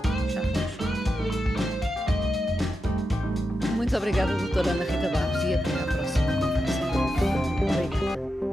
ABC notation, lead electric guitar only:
X:1
M:4/4
L:1/16
Q:"Swing 16ths" 1/4=118
K:Cdor
V:1 name="Lead electric guitar"
c4 e2 =B4 A2 c2 f2 | e4 z12 | B3- B/2 =B/2 c2 =e2 _e4 c4 | e4 =e2 _a2 g4 e2 _A2 |]